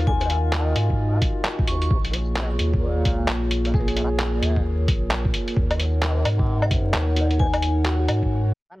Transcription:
Already playing: sub bass D#2, analog synth pad D#4 A#4, upright piano F4 F#4
0.07 analog synth pad D#5, vibraphone G#5, kick
0.21 vibraphone G#5, closed hi-hat
0.30 closed hi-hat
0.53 clap
0.76 sub bass G#2, closed hi-hat
0.90 kick
1.22 kick, closed hi-hat
1.45 clap
1.59 kick
1.67 sub bass D#2, vibraphone C#6, closed hi-hat
1.82 vibraphone C#6, closed hi-hat
1.90 sub bass A#1, analog synth pad A#3 F4 G#4 C#5, kick
2.05 closed hi-hat
2.13 closed hi-hat
2.36 clap
2.59 sub bass D#2, closed hi-hat
2.74 kick
3.05 sub bass C#2, kick, closed hi-hat
3.28 sub bass A#1, clap
3.51 closed hi-hat
3.65 closed hi-hat
3.74 upright piano G#4, analog synth pad A#4, kick
3.88 closed hi-hat
3.97 closed hi-hat
4.19 clap
4.42 sub bass D#2, closed hi-hat
4.56 kick
4.88 sub bass A#1, kick, closed hi-hat
5.11 clap
5.25 kick
5.34 closed hi-hat
5.48 closed hi-hat
5.56 sub bass D#2, analog synth pad D#4 C#5 F#5, kick
5.71 closed hi-hat, low woodblock
5.80 closed hi-hat
6.02 clap
6.25 sub bass G#2, closed hi-hat, low woodblock
6.39 kick
6.62 low woodblock
6.71 sub bass F#2, kick, closed hi-hat
6.94 sub bass D#2, clap
7.16 closed hi-hat
7.31 closed hi-hat
7.39 vibraphone G#5, kick
7.54 vibraphone G#5, closed hi-hat, low woodblock
7.62 closed hi-hat
7.85 upright piano F#4, clap
8.08 sub bass G#2, closed hi-hat, low woodblock
8.23 kick

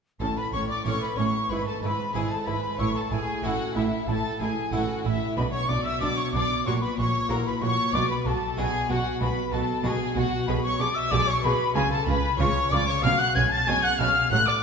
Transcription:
0.20 double bass section A1, harpsichord A2, cello section A2, viola section C#4, violin section A4 A5, flute A5
0.37 violin section B4 B5, flute B5
0.53 double bass section A1, harpsichord A2, cello section A2, viola section C#4, violin section C#5 C#6, flute C#6
0.69 violin section D5 D6, flute D6
0.85 double bass section A1, cello section A2, harpsichord A2 E4 C#5, viola section C#4, violin section C#5 C#6, flute C#6
1.01 violin section B4 B5, flute B5
1.17 double bass section A1, harpsichord A2, cello section A2, viola section C#4, violin section C#5 C#6, flute C#6
1.50 double bass section G#1, cello section G#2, harpsichord G#2, viola section E4, violin section B4 B5, flute B5
1.66 violin section A4 A5, flute A5
1.82 double bass section G#1, cello section G#2, harpsichord G#2, viola section E4, violin section B4 B5, flute B5
2.14 double bass section G#1, harpsichord G#2 E4 B4, cello section G#2, viola section E4, violin section G#4 G#5, flute G#5
2.31 violin section A4 A5, flute A5
2.46 double bass section G#1, harpsichord G#2, cello section G#2, viola section E4, violin section B4 B5, flute B5
2.79 double bass section A1, harpsichord A2, cello section A2, viola section E4, violin section C#5 C#6, flute C#6
2.95 violin section A4 A5, flute A5
3.11 double bass section A1, harpsichord A2, cello section A2, viola section E4, violin section G#4 G#5, flute G#5
3.43 double bass section A1, cello section A2, harpsichord A2 C#4 E4 A4, viola section E4, violin section F#4 F#5, flute F#5
3.75 double bass section A1, cello section A2, harpsichord A2, violin section E4 E5, viola section E4, flute E5
4.08 double bass section A1, harpsichord A2, cello section A2, viola section E4, violin section A4 A5, flute A5
4.40 double bass section A1, harpsichord A2, cello section A2, viola section E4, violin section G#4 G#5, flute G#5
4.72 double bass section A1, harpsichord A2 C#4 E4 A4, cello section A2, viola section E4, violin section F#4 F#5, flute F#5
5.04 double bass section A1, harpsichord A2, cello section A2, violin section E4 E5, viola section E4, flute E5
5.36 double bass section B1, harpsichord B2, cello section B2, viola section D4, violin section B4 B5, flute B5
5.52 violin section C#5 C#6, flute C#6
5.68 double bass section B1, cello section B2, harpsichord B2, viola section D4, violin section D5 D6, flute D6
5.84 violin section E5 E6, flute E6
6.00 double bass section B1, harpsichord B2 D4 F#4, cello section B2, viola section D4, violin section D5 D6, flute D6
6.17 violin section C#5 C#6, flute C#6
6.33 double bass section B1, harpsichord B2, cello section B2, viola section D4, violin section D5 D6, flute D6
6.66 double bass section A#1, harpsichord A#2, cello section A#2, viola section F#4, violin section C#5 C#6, flute C#6
6.82 violin section B4 B5, flute B5
6.98 double bass section A#1, harpsichord A#2, cello section A#2, viola section F#4, violin section C#5 C#6, flute C#6
7.29 double bass section A#1, harpsichord A#2 E4 F#4, cello section A#2, viola section F#4, violin section A#4 A#5, flute A#5
7.46 violin section B4 B5, flute B5
7.61 double bass section A#1, harpsichord A#2, cello section A#2, viola section F#4, violin section C#5 C#6, flute C#6
7.93 double bass section B1, harpsichord B2, cello section B2, viola section F#4, violin section D5 D6, flute D6
8.09 violin section B4 B5, flute B5
8.25 double bass section B1, harpsichord B2, cello section B2, viola section F#4, violin section A4 A5, flute A5
8.57 double bass section B1, harpsichord B2 B3 D4 F#4, cello section B2, viola section F#4, violin section G#4 G#5, flute G#5
8.89 double bass section B1, cello section B2, harpsichord B2, viola section F#4, violin section F#4 F#5, flute F#5
9.20 double bass section B1, cello section B2, harpsichord B2, viola section F#4, violin section B4 B5, flute B5
9.52 double bass section B1, cello section B2, harpsichord B2, viola section F#4, violin section A4 A5, flute A5
9.84 double bass section B1, cello section B2, harpsichord B2 B3 D4 F#4, viola section F#4, violin section G#4 G#5, flute G#5
10.16 double bass section B1, cello section B2, harpsichord B2, viola section F#4, violin section F#4 F#5, flute F#5
10.47 double bass section B1, cello section B2, harpsichord B2, viola section G#4, violin section B4 B5, flute B5
10.64 violin section C#5 C#6, flute C#6
10.79 double bass section B1, harpsichord B2, cello section B2, viola section G#4, violin section D5 D6, flute D6
10.95 violin section E5 E6, flute E6
11.11 double bass section B1, harpsichord B2 D4 G#4, cello section B2, viola section G#4, violin section D5 D6, flute D6
11.27 violin section C#5 C#6, flute C#6
11.42 double bass section B1, harpsichord B2, cello section B2, viola section G#4, violin section B4 B5, flute B5
11.75 double bass section C#2, harpsichord C#3, cello section C#3, viola section F4, violin section G#4 G#5, flute G#5
11.91 violin section A4 A5, flute A5
12.07 double bass section C#2, harpsichord C#3, cello section C#3, viola section F4, violin section B4 B5, flute B5
12.39 double bass section C#2, harpsichord C#3 C#4 F4, cello section C#3, viola section F4, violin section C#5 C#6, flute C#6
12.70 double bass section C#2, harpsichord C#3, cello section C#3, viola section F4, violin section D5 D6, flute D6
12.86 violin section C#5 C#6, flute C#6
13.02 double bass section B1, harpsichord B2, cello section B2, viola section C#4, violin section F5 F6, flute F6
13.18 violin section F#5 F#6, flute F#6
13.35 double bass section B1, harpsichord B2, cello section B2, viola section C#4, violin section G#5 G#6, flute G#6
13.51 violin section A5 A6, flute A6
13.66 double bass section B1, harpsichord B2 C#4 G#4, cello section B2, viola section C#4, violin section G#5 G#6, flute G#6
13.83 violin section F#5 F#6, flute F#6
13.99 double bass section B1, harpsichord B2, cello section B2, viola section C#4, violin section F5 F6, flute F6
14.30 double bass section A1, harpsichord A2, cello section A2, viola section F#3, violin section F#5 F#6, flute F#6
14.47 violin section D5 D6, flute D6

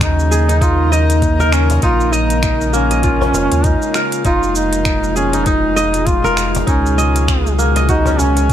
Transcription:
Already playing: sub bass D#2, analog synth pad C#3 F#3 A#3 C#4 G#4, kora C#4 D#4 A#4
0.01 duduk D#4, finger snap, kick, closed hi-hat, shaker
0.19 analog synth pad D#4, shaker
0.31 kora G#4, shaker
0.37 analog synth pad A#4
0.49 kora D#4, closed hi-hat, shaker
0.61 kora D#4, duduk F4, kick, closed hi-hat, shaker
0.92 duduk D#4, kora D#5, shaker
1.10 closed hi-hat, shaker
1.22 kick, closed hi-hat, shaker
1.39 kora A#4, cajon bass, shaker
1.52 duduk C#4, finger snap, cajon slap, shaker
1.70 cajon bass, closed hi-hat, shaker
1.82 sub bass A#1, kora D#4, duduk F4, kick, closed hi-hat, shaker
2.01 shaker
2.09 analog synth pad G#3, kora D#5
2.13 duduk D#4, shaker
2.30 closed hi-hat, shaker
2.43 finger snap, kick, closed hi-hat, shaker
2.53 analog synth pad F4
2.61 shaker
2.73 kora A#3, duduk C#4, shaker
2.91 kora D#5, closed hi-hat, shaker
3.03 kora F4, kick, closed hi-hat, shaker
3.21 kora C#4, cajon bass
3.34 sub bass F1, cajon bass, cajon slap, shaker
3.52 sub bass D#2, cajon slap, closed hi-hat, shaker
3.64 duduk D#4, kick, closed hi-hat, shaker
3.82 shaker
3.94 kora A#4, finger snap, shaker
4.12 closed hi-hat, shaker
4.25 sub bass F1, analog synth pad B2, kora D#4, duduk F4, kick, closed hi-hat, shaker
4.42 analog synth pad F3, shaker
4.56 duduk D#4, shaker
4.73 closed hi-hat, shaker
4.85 finger snap, kick, closed hi-hat, shaker
5.04 shaker
5.11 analog synth pad G#4
5.16 duduk C#4, kora G#4, shaker
5.33 kora D#4, closed hi-hat, shaker
5.46 duduk D#4, kora D#4, kick, closed hi-hat, shaker
5.76 kora D#5, shaker
5.94 closed hi-hat, shaker
6.06 duduk F4, kick, closed hi-hat, shaker
6.24 kora A#4, cajon bass, shaker
6.37 finger snap, cajon slap, shaker
6.55 cajon bass, closed hi-hat, shaker
6.67 sub bass C#2, duduk C#4, kora D#4, kick, closed hi-hat, shaker
6.86 shaker
6.95 analog synth pad F#3, kora D#5
6.99 shaker
7.15 cajon slap, closed hi-hat, shaker
7.28 finger snap, kick, closed hi-hat, shaker
7.47 shaker
7.51 analog synth pad C#4
7.59 kora A#3, shaker
7.76 kora D#5, cajon slap, closed hi-hat, shaker
7.89 duduk D#4, kora F#4, kick, closed hi-hat, shaker
8.06 kora C#4, cajon bass, shaker
8.19 duduk C#4, cajon bass, cajon slap, shaker
8.36 cajon slap, closed hi-hat, shaker

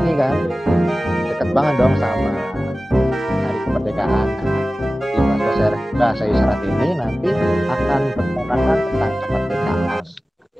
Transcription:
Already playing: bandoneon G#4 C5 F5
0.21 bandoneon C#5
0.28 grand piano F2 D#3 F3 G#3 C4 F4, double bass F2, bandoneon D#5
0.50 bandoneon G#4 A#4 F5
0.66 double bass F2, grand piano F2 D#3 F3 G#3 A#3 F4
0.87 bandoneon A#4 D#5 G5
1.05 double bass F2, grand piano F2 D#3 F3 G#3 A#3 F4
1.25 bandoneon G#5
1.41 grand piano F2 D#3 F3 G#3 A#3 F4, double bass F2, bandoneon D#5
1.61 bandoneon A#4 C#5 G5
1.78 grand piano G1 G2 C#3 G3 A#3 G4, double bass G1
1.98 bandoneon A#4 C#5 F5
2.16 grand piano C#2 C#3 G3 A#3 G4, double bass C#2
2.32 bandoneon F5
2.36 bandoneon D#5
2.53 grand piano G1 G2 C#3 G3 A#3 G4, double bass G1, bandoneon C#5
2.74 bandoneon G5
2.91 grand piano C2 C3 E3 A#3 C4 G4, double bass C2, bandoneon E4 G4 C5
3.11 bandoneon E4 G4 A#4
3.28 grand piano G1 G2 E3 A#3 C4 G4, double bass G1
3.65 grand piano C2 C3 E3 A#3 C4 G4, double bass C2, bandoneon C5
3.86 grand piano A1, double bass A#1, bandoneon C#5
3.94 grand piano A#1
3.99 grand piano B1
4.03 grand piano C2 C3 E3 G3 C4 G4, double bass C2, bandoneon E4 C5
4.07 bandoneon G4
4.25 bandoneon E5
4.41 grand piano G1 G2 E3 G3 C4 G4, double bass G1
4.45 bandoneon G4 C5 E5
4.72 bandoneon C5
4.78 grand piano C2 C3 E3 G3 C4 G4, double bass C2, bandoneon E5
5.00 bandoneon G#4 C#5 F5
5.17 grand piano C#2 C#3 F3 G#3 C#4 G#4, double bass C#2
5.38 bandoneon F4 G#4 C5
5.55 grand piano G#1 G#2 F3 G#3 C#4 G#4, double bass G#1
5.75 bandoneon A#4
5.92 grand piano C#2 C#3 F3 G#3 C#4 G#4, double bass C#2, bandoneon C5
6.11 double bass A#1, bandoneon C#5
6.16 grand piano A1 A#1
6.25 grand piano B1
6.30 double bass C2, grand piano C2 C3 E3 A#3 C4 G4, bandoneon E4 G4 C5
6.50 bandoneon E5
6.66 grand piano G1 G2 E3 A#3 C4 G4, double bass G1, bandoneon G5
6.79 bandoneon A#5
7.01 grand piano C2 C3 E3 A#3 C4 G4, double bass C2, bandoneon G#5
7.07 bandoneon G5
7.23 grand piano D2, double bass D#2, bandoneon G#4 C5 D#5
7.31 grand piano D#2
7.35 grand piano E2
7.41 double bass F2, grand piano F2 D#3 F3 G#3 C4 F4
7.78 double bass C2, grand piano C2 C3 D#3 G#3 C4 F4
8.15 double bass F2, grand piano F2 D#3 F3 G#3 C4 F4, bandoneon C5
8.36 grand piano A1, double bass A#1, bandoneon C#5
8.43 grand piano A#1
8.48 grand piano B1
8.52 grand piano C2 C3 E3 G3 C4 G4, double bass C2, bandoneon E4 G4 C5
8.75 bandoneon E5
8.92 grand piano G1 G2 E3 G3 C4 G4, double bass G1, bandoneon C5 F5
9.21 bandoneon C#5
9.28 grand piano C2 C3 E3 G3 C4 G4, double bass C2, bandoneon E5
9.48 grand piano D2, double bass D#2, bandoneon G#4 C5 F5
9.58 grand piano D#2 E2
9.66 double bass F2, grand piano F2 F3 G#3 C4 G#4
9.87 bandoneon C5 G5

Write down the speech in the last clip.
nih kan. Deket banget dong sama hari kemerdekaan. Nah di kelas bahasa bahasa isyarat ini nanti akan bertemakan tentang kemerdekaan